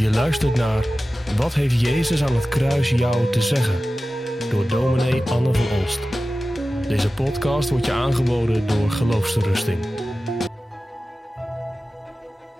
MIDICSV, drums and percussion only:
0, 0, Header, 1, 2, 480
1, 0, Start_track
1, 0, Key_signature, -5, "minor"
1, 0, Tempo, 427655
1, 633, Time_signature, 4, 2, 24, 8
1, 11753, End_track
2, 0, Start_track
2, 0, Title_t, "Drums"
2, 146, Note_on_c, 9, 38, 42
2, 147, Note_on_c, 9, 44, 66
2, 147, Note_on_c, 9, 51, 75
2, 258, Note_off_c, 9, 38, 0
2, 259, Note_off_c, 9, 44, 0
2, 259, Note_off_c, 9, 51, 0
2, 464, Note_on_c, 9, 36, 67
2, 467, Note_on_c, 9, 51, 54
2, 577, Note_off_c, 9, 36, 0
2, 580, Note_off_c, 9, 51, 0
2, 629, Note_on_c, 9, 51, 74
2, 741, Note_off_c, 9, 51, 0
2, 941, Note_on_c, 9, 51, 50
2, 1053, Note_off_c, 9, 51, 0
2, 1106, Note_on_c, 9, 44, 66
2, 1106, Note_on_c, 9, 51, 83
2, 1219, Note_off_c, 9, 44, 0
2, 1219, Note_off_c, 9, 51, 0
2, 1266, Note_on_c, 9, 38, 29
2, 1379, Note_off_c, 9, 38, 0
2, 1422, Note_on_c, 9, 51, 53
2, 1429, Note_on_c, 9, 38, 51
2, 1534, Note_off_c, 9, 51, 0
2, 1541, Note_off_c, 9, 38, 0
2, 1590, Note_on_c, 9, 51, 67
2, 1702, Note_off_c, 9, 51, 0
2, 1908, Note_on_c, 9, 51, 55
2, 2021, Note_off_c, 9, 51, 0
2, 2074, Note_on_c, 9, 44, 64
2, 2074, Note_on_c, 9, 51, 91
2, 2186, Note_off_c, 9, 44, 0
2, 2186, Note_off_c, 9, 51, 0
2, 2387, Note_on_c, 9, 51, 58
2, 2499, Note_off_c, 9, 51, 0
2, 2553, Note_on_c, 9, 51, 68
2, 2665, Note_off_c, 9, 51, 0
2, 2865, Note_on_c, 9, 36, 46
2, 2872, Note_on_c, 9, 51, 57
2, 2977, Note_off_c, 9, 36, 0
2, 2984, Note_off_c, 9, 51, 0
2, 3035, Note_on_c, 9, 44, 68
2, 3035, Note_on_c, 9, 51, 72
2, 3147, Note_off_c, 9, 44, 0
2, 3147, Note_off_c, 9, 51, 0
2, 3345, Note_on_c, 9, 51, 52
2, 3458, Note_off_c, 9, 51, 0
2, 3510, Note_on_c, 9, 51, 72
2, 3622, Note_off_c, 9, 51, 0
2, 3824, Note_on_c, 9, 51, 53
2, 3936, Note_off_c, 9, 51, 0
2, 3990, Note_on_c, 9, 44, 65
2, 3990, Note_on_c, 9, 51, 89
2, 4102, Note_off_c, 9, 44, 0
2, 4102, Note_off_c, 9, 51, 0
2, 4302, Note_on_c, 9, 51, 56
2, 4414, Note_off_c, 9, 51, 0
2, 4466, Note_on_c, 9, 51, 78
2, 4579, Note_off_c, 9, 51, 0
2, 4784, Note_on_c, 9, 51, 52
2, 4896, Note_off_c, 9, 51, 0
2, 4946, Note_on_c, 9, 44, 70
2, 4946, Note_on_c, 9, 51, 78
2, 5059, Note_off_c, 9, 44, 0
2, 5059, Note_off_c, 9, 51, 0
2, 5267, Note_on_c, 9, 51, 57
2, 5379, Note_off_c, 9, 51, 0
2, 5590, Note_on_c, 9, 38, 73
2, 5702, Note_off_c, 9, 38, 0
2, 5744, Note_on_c, 9, 47, 96
2, 5856, Note_off_c, 9, 47, 0
2, 5904, Note_on_c, 9, 38, 66
2, 5906, Note_on_c, 9, 44, 75
2, 6017, Note_off_c, 9, 38, 0
2, 6018, Note_off_c, 9, 44, 0
2, 6223, Note_on_c, 9, 49, 91
2, 6225, Note_on_c, 9, 36, 81
2, 6335, Note_off_c, 9, 49, 0
2, 6337, Note_off_c, 9, 36, 0
2, 6707, Note_on_c, 9, 51, 43
2, 6819, Note_off_c, 9, 51, 0
2, 6873, Note_on_c, 9, 38, 74
2, 6875, Note_on_c, 9, 44, 58
2, 6875, Note_on_c, 9, 51, 79
2, 6986, Note_off_c, 9, 38, 0
2, 6987, Note_off_c, 9, 44, 0
2, 6987, Note_off_c, 9, 51, 0
2, 7193, Note_on_c, 9, 51, 50
2, 7305, Note_off_c, 9, 51, 0
2, 7356, Note_on_c, 9, 51, 56
2, 7468, Note_off_c, 9, 51, 0
2, 7671, Note_on_c, 9, 51, 44
2, 7783, Note_off_c, 9, 51, 0
2, 7841, Note_on_c, 9, 38, 70
2, 7842, Note_on_c, 9, 44, 56
2, 7842, Note_on_c, 9, 51, 74
2, 7953, Note_off_c, 9, 38, 0
2, 7955, Note_off_c, 9, 44, 0
2, 7955, Note_off_c, 9, 51, 0
2, 8153, Note_on_c, 9, 51, 49
2, 8265, Note_off_c, 9, 51, 0
2, 8321, Note_on_c, 9, 51, 54
2, 8434, Note_off_c, 9, 51, 0
2, 8635, Note_on_c, 9, 51, 41
2, 8747, Note_off_c, 9, 51, 0
2, 8796, Note_on_c, 9, 38, 74
2, 8797, Note_on_c, 9, 44, 64
2, 8797, Note_on_c, 9, 51, 73
2, 8908, Note_off_c, 9, 38, 0
2, 8910, Note_off_c, 9, 44, 0
2, 8910, Note_off_c, 9, 51, 0
2, 9114, Note_on_c, 9, 51, 51
2, 9226, Note_off_c, 9, 51, 0
2, 9274, Note_on_c, 9, 51, 60
2, 9386, Note_off_c, 9, 51, 0
2, 9593, Note_on_c, 9, 51, 44
2, 9705, Note_off_c, 9, 51, 0
2, 9754, Note_on_c, 9, 38, 74
2, 9755, Note_on_c, 9, 44, 59
2, 9755, Note_on_c, 9, 51, 70
2, 9866, Note_off_c, 9, 38, 0
2, 9867, Note_off_c, 9, 44, 0
2, 9867, Note_off_c, 9, 51, 0
2, 10075, Note_on_c, 9, 51, 46
2, 10187, Note_off_c, 9, 51, 0
2, 10237, Note_on_c, 9, 51, 62
2, 10350, Note_off_c, 9, 51, 0
2, 10555, Note_on_c, 9, 51, 49
2, 10668, Note_off_c, 9, 51, 0
2, 10716, Note_on_c, 9, 38, 71
2, 10717, Note_on_c, 9, 44, 57
2, 10717, Note_on_c, 9, 51, 71
2, 10828, Note_off_c, 9, 38, 0
2, 10829, Note_off_c, 9, 44, 0
2, 10829, Note_off_c, 9, 51, 0
2, 11034, Note_on_c, 9, 51, 47
2, 11146, Note_off_c, 9, 51, 0
2, 11199, Note_on_c, 9, 51, 63
2, 11311, Note_off_c, 9, 51, 0
2, 11517, Note_on_c, 9, 51, 43
2, 11629, Note_off_c, 9, 51, 0
2, 11676, Note_on_c, 9, 38, 75
2, 11678, Note_on_c, 9, 44, 71
2, 11678, Note_on_c, 9, 51, 75
2, 11753, Note_off_c, 9, 38, 0
2, 11753, Note_off_c, 9, 44, 0
2, 11753, Note_off_c, 9, 51, 0
2, 11753, End_track
0, 0, End_of_file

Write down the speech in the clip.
Je luistert naar Wat heeft Jezus aan het kruis jou te zeggen? Door dominee Anne van Olst. Deze podcast wordt je aangeboden door Geloofsterusting.